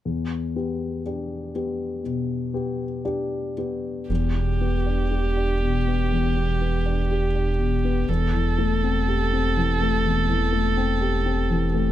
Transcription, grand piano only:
X:1
M:4/4
L:1/16
Q:1/4=61
K:Em
V:1 name="Grand piano"
E,,2 [B,G]2 [DG]2 [B,G]2 B,,2 [B,G]2 [DG]2 [B,G]2 | E,, B,, B, D G D B,, B, E,, B,, B, D G D B,, B, | E,, E, A, C G C E, A, E,, E, A, C G C E, A, |]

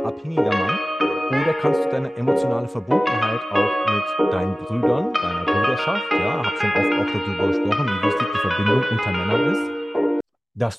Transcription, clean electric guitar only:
X:1
M:4/4
L:1/8
Q:1/4=188
K:Ebm
V:1 name="Clean electric guitar"
z3 d e2 e2 | B4 z4 | z3 d ^d2 _d2 | e4 z4 |
e B d e B B A2 | B A A B B3 z | e c d e d c c c | A B B4 z2 |]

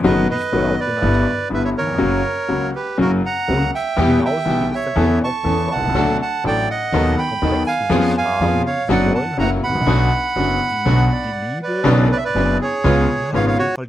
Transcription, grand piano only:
X:1
M:4/4
L:1/16
Q:1/4=122
K:Bm
V:1 name="Grand piano" clef=bass
[F,,^D,F,A,B,F]2 z2 [F,,D,F,A,B,F]2 z2 [G,,,G,,=D,G,B,E]2 z2 [G,,,G,,D,G,B,E]2 z/2 ^D,,/2 E,,/2 ^E,,/2 | [F,,C,F,^A,F]2 z2 [C,,C,F,A,F]2 z2 [F,,C,F,A,F]2 z2 [C,,C,F,A,F]2 z2 | [E,,E,G,B,G]2 z2 [B,,,B,,E,G,B,G]2 z2 [E,,E,B,CA]2 z2 [E,,E,B,CA]2 z/2 B,,,/2 =C,,/2 ^C,,/2 | [D,,D,F,A,DA]2 z2 [A,,,A,,F,A,DA]2 z2 [^D,,^D,F,B,^DA]2 z2 [D,,D,F,B,DA]2 z2 |
[^E,,^E,B,C^G]2 z2 [E,,E,B,CG]2 z2 [F,,D,F,B,F]2 z2 [F,,C,F,^A,=E]2 z/2 ^G,,,/2 =A,,,/2 ^A,,,/2 | [B,,,B,,D,F,B,F]2 z2 [F,,,F,,D,F,B,F]2 z2 [B,,,B,,D,F,B,F]2 z6 | [B,,,B,,C,F,B,D]2 z2 [F,,,F,,C,F,B,D]2 z2 [C,,C,^G,B,^E]2 z2 [^G,,,^G,,C,G,B,E]2 z2 |]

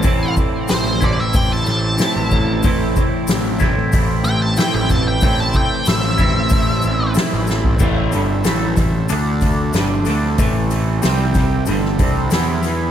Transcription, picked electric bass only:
X:1
M:4/4
L:1/16
Q:1/4=93
K:Am
V:1 name="Picked electric bass" clef=bass
A,,,2 z2 A,,,3 A,,,3 A,,,2 z A,,,3 | A,,,2 z2 A,,,3 A,,,3 A,,,2 z A,,,3 | A,,,2 z2 A,,,3 A,,,3 A,,,2 z A,,,3 | A,,,2 G,,,2 A,,,2 A,,,2 D,,4 G,,,2 D,,2 |
A,,,4 C,,4 G,,,2 C,,2 E,,4 |]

